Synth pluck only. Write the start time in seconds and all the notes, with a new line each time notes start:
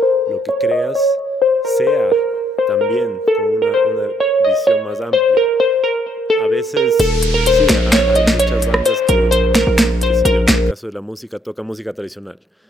0.02 C5
0.49 C#5
0.71 D#5
0.95 C#5
1.42 C5
1.65 A#4
1.87 C5
2.12 A#4
2.58 C5
2.81 A#4
3.28 A4
3.62 A#4
3.74 C5
4.20 C#5
4.45 D#5
4.67 C#5
5.13 C5
5.37 A#4
5.60 C5
5.84 A#4
6.30 A4
6.77 A#4
7.00 A4
7.34 A#4
7.47 C5
7.93 C#5
8.16 D#5
8.40 C#5
8.86 C5
9.09 A#4
9.31 C5
9.56 A#4
10.03 C5
10.25 A#4